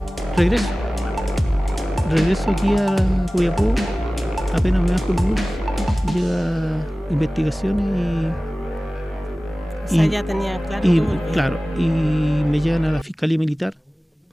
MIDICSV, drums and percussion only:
0, 0, Header, 1, 2, 480
1, 0, Start_track
1, 0, Tempo, 400000
1, 1650, Time_signature, 4, 2, 24, 8
1, 15620, End_track
2, 0, Start_track
2, 0, Title_t, "Drums"
2, 92, Note_on_c, 9, 42, 50
2, 210, Note_off_c, 9, 42, 0
2, 210, Note_on_c, 9, 42, 77
2, 330, Note_off_c, 9, 42, 0
2, 450, Note_on_c, 9, 36, 66
2, 450, Note_on_c, 9, 46, 95
2, 450, Note_on_c, 9, 77, 82
2, 570, Note_off_c, 9, 36, 0
2, 570, Note_off_c, 9, 46, 0
2, 570, Note_off_c, 9, 77, 0
2, 690, Note_on_c, 9, 38, 118
2, 690, Note_on_c, 9, 39, 88
2, 690, Note_on_c, 9, 42, 77
2, 810, Note_off_c, 9, 38, 0
2, 810, Note_off_c, 9, 39, 0
2, 810, Note_off_c, 9, 42, 0
2, 812, Note_on_c, 9, 77, 53
2, 932, Note_off_c, 9, 77, 0
2, 1170, Note_on_c, 9, 42, 78
2, 1290, Note_off_c, 9, 42, 0
2, 1410, Note_on_c, 9, 42, 51
2, 1410, Note_on_c, 9, 77, 81
2, 1530, Note_off_c, 9, 42, 0
2, 1530, Note_off_c, 9, 77, 0
2, 1531, Note_on_c, 9, 42, 51
2, 1650, Note_off_c, 9, 42, 0
2, 1650, Note_on_c, 9, 36, 118
2, 1650, Note_on_c, 9, 42, 81
2, 1770, Note_off_c, 9, 36, 0
2, 1770, Note_off_c, 9, 42, 0
2, 2012, Note_on_c, 9, 42, 55
2, 2130, Note_off_c, 9, 42, 0
2, 2130, Note_on_c, 9, 42, 80
2, 2250, Note_off_c, 9, 42, 0
2, 2370, Note_on_c, 9, 36, 59
2, 2371, Note_on_c, 9, 46, 100
2, 2371, Note_on_c, 9, 77, 82
2, 2490, Note_off_c, 9, 36, 0
2, 2491, Note_off_c, 9, 46, 0
2, 2491, Note_off_c, 9, 77, 0
2, 2611, Note_on_c, 9, 38, 116
2, 2611, Note_on_c, 9, 39, 88
2, 2611, Note_on_c, 9, 42, 81
2, 2731, Note_off_c, 9, 38, 0
2, 2731, Note_off_c, 9, 39, 0
2, 2731, Note_off_c, 9, 42, 0
2, 2973, Note_on_c, 9, 77, 86
2, 3091, Note_on_c, 9, 42, 80
2, 3093, Note_off_c, 9, 77, 0
2, 3211, Note_off_c, 9, 42, 0
2, 3213, Note_on_c, 9, 77, 80
2, 3331, Note_on_c, 9, 42, 52
2, 3333, Note_off_c, 9, 77, 0
2, 3451, Note_off_c, 9, 42, 0
2, 3452, Note_on_c, 9, 42, 54
2, 3452, Note_on_c, 9, 77, 82
2, 3570, Note_on_c, 9, 36, 114
2, 3571, Note_off_c, 9, 42, 0
2, 3571, Note_on_c, 9, 42, 84
2, 3572, Note_off_c, 9, 77, 0
2, 3690, Note_off_c, 9, 36, 0
2, 3691, Note_off_c, 9, 42, 0
2, 3932, Note_on_c, 9, 42, 54
2, 4050, Note_off_c, 9, 42, 0
2, 4050, Note_on_c, 9, 42, 83
2, 4170, Note_off_c, 9, 42, 0
2, 4291, Note_on_c, 9, 36, 61
2, 4291, Note_on_c, 9, 46, 98
2, 4291, Note_on_c, 9, 77, 76
2, 4411, Note_off_c, 9, 36, 0
2, 4411, Note_off_c, 9, 46, 0
2, 4411, Note_off_c, 9, 77, 0
2, 4530, Note_on_c, 9, 38, 114
2, 4530, Note_on_c, 9, 39, 89
2, 4530, Note_on_c, 9, 42, 83
2, 4650, Note_off_c, 9, 38, 0
2, 4650, Note_off_c, 9, 39, 0
2, 4650, Note_off_c, 9, 42, 0
2, 4652, Note_on_c, 9, 77, 48
2, 4772, Note_off_c, 9, 77, 0
2, 5010, Note_on_c, 9, 42, 87
2, 5130, Note_off_c, 9, 42, 0
2, 5251, Note_on_c, 9, 42, 54
2, 5251, Note_on_c, 9, 77, 79
2, 5371, Note_off_c, 9, 42, 0
2, 5371, Note_off_c, 9, 77, 0
2, 5373, Note_on_c, 9, 42, 58
2, 5491, Note_off_c, 9, 42, 0
2, 5491, Note_on_c, 9, 36, 120
2, 5491, Note_on_c, 9, 42, 83
2, 5611, Note_off_c, 9, 36, 0
2, 5611, Note_off_c, 9, 42, 0
2, 5853, Note_on_c, 9, 42, 58
2, 5971, Note_off_c, 9, 42, 0
2, 5971, Note_on_c, 9, 42, 84
2, 6091, Note_off_c, 9, 42, 0
2, 6211, Note_on_c, 9, 36, 62
2, 6211, Note_on_c, 9, 46, 95
2, 6211, Note_on_c, 9, 77, 80
2, 6331, Note_off_c, 9, 36, 0
2, 6331, Note_off_c, 9, 46, 0
2, 6331, Note_off_c, 9, 77, 0
2, 6452, Note_on_c, 9, 38, 119
2, 6452, Note_on_c, 9, 39, 90
2, 6452, Note_on_c, 9, 42, 84
2, 6572, Note_off_c, 9, 38, 0
2, 6572, Note_off_c, 9, 39, 0
2, 6572, Note_off_c, 9, 42, 0
2, 6813, Note_on_c, 9, 77, 79
2, 6931, Note_on_c, 9, 38, 64
2, 6931, Note_on_c, 9, 42, 85
2, 6933, Note_off_c, 9, 77, 0
2, 7051, Note_off_c, 9, 38, 0
2, 7051, Note_off_c, 9, 42, 0
2, 7053, Note_on_c, 9, 36, 60
2, 7053, Note_on_c, 9, 38, 61
2, 7053, Note_on_c, 9, 77, 74
2, 7171, Note_on_c, 9, 42, 55
2, 7173, Note_off_c, 9, 36, 0
2, 7173, Note_off_c, 9, 38, 0
2, 7173, Note_off_c, 9, 77, 0
2, 7291, Note_off_c, 9, 42, 0
2, 7293, Note_on_c, 9, 38, 89
2, 7293, Note_on_c, 9, 42, 55
2, 7293, Note_on_c, 9, 77, 80
2, 7411, Note_on_c, 9, 49, 75
2, 7413, Note_off_c, 9, 38, 0
2, 7413, Note_off_c, 9, 42, 0
2, 7413, Note_off_c, 9, 77, 0
2, 7531, Note_off_c, 9, 49, 0
2, 15620, End_track
0, 0, End_of_file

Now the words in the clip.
regreso. Regreso aquí a la Copiapó, apenas me bajo el bus, llega investigaciones y... O sea, ya tenía claro que volvía. Claro, y me llegan a la Fiscalía Militar